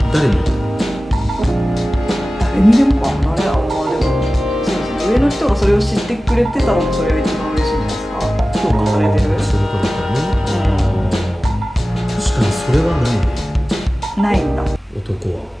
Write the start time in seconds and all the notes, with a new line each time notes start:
Already playing: G3 A#3 C4 D#4 G4 A#4
0.00 G1, kick
0.14 closed hi-hat, maracas
0.33 kick
0.44 G#1 A#3 C4 D#4, kick, closed hi-hat, maracas
0.48 G4
0.79 snare, closed hi-hat, maracas
1.11 G#1, kick, open hi-hat, high woodblock, maracas
1.29 high woodblock
1.39 G#3 C4
1.44 A#1 F3 D4 F4 G#4, kick, closed hi-hat, maracas
1.76 closed hi-hat, maracas
1.94 kick
2.08 snare, closed hi-hat, maracas
2.40 kick, closed hi-hat, maracas
2.58 D2
2.72 closed hi-hat, maracas
2.91 kick
3.04 D2, snare, closed hi-hat, maracas
3.23 kick
3.37 G#4 D5, snare, closed hi-hat, maracas
3.54 G4 C5, kick
3.69 open hi-hat, high woodblock, maracas
3.87 F4 A#4, high woodblock
3.98 D#3 A#3 C4 D4 G4 C5, kick
4.02 C2 D#4 C6, closed hi-hat, maracas
4.06 G4
4.21 snare
4.34 kick, closed hi-hat, maracas
4.66 snare, closed hi-hat, maracas
4.98 D#5 D#6, closed hi-hat, maracas
5.17 A#1, kick
5.30 closed hi-hat, maracas
5.49 kick
5.62 C2, kick, closed hi-hat, maracas
5.95 snare, closed hi-hat, maracas
6.27 C2, kick, closed hi-hat, high woodblock, maracas
6.45 high woodblock
6.55 G3 C4
6.59 F1 D#3 G#3 C4 D#4 G#4 C5 C6, kick, closed hi-hat, maracas
6.64 G4
6.79 snare
6.92 closed hi-hat, maracas
7.10 kick
7.24 snare, closed hi-hat, maracas
7.57 A#4 A#5, kick, closed hi-hat, maracas
7.75 G#1
7.89 closed hi-hat, maracas
8.20 G#1 D#5, closed hi-hat, maracas
8.39 F5, kick
8.53 G#5, snare, closed hi-hat, maracas
8.70 D#4 G#4 A#5, kick
8.86 G4 C5, closed hi-hat, high woodblock, maracas
9.03 A#4 D#5, high woodblock
9.16 G#1 G3 D#4 A#4, kick, closed hi-hat, maracas
9.37 snare
9.50 kick, closed hi-hat, maracas
9.83 snare, closed hi-hat, maracas
10.15 closed hi-hat, maracas
10.33 G1, kick
10.47 closed hi-hat, maracas
10.65 kick
10.78 G#1, kick, closed hi-hat, maracas
11.11 snare, closed hi-hat, maracas
11.44 G#1, kick, closed hi-hat, high woodblock, maracas
11.62 high woodblock
11.76 A#1 F3 D4 G#4, kick, closed hi-hat, maracas
11.95 snare
12.09 closed hi-hat, maracas
12.26 kick
12.41 snare, closed hi-hat, maracas
12.73 kick, closed hi-hat, maracas
12.91 D2
13.05 closed hi-hat, maracas
13.23 kick
13.36 D2, closed hi-hat, maracas
13.55 kick
13.69 snare, closed hi-hat, maracas
13.87 kick
14.02 closed hi-hat, high woodblock, maracas
14.19 high woodblock
14.30 A#3 D4
14.34 C2 D#4, kick, closed hi-hat
14.39 G4
14.66 kick, closed hi-hat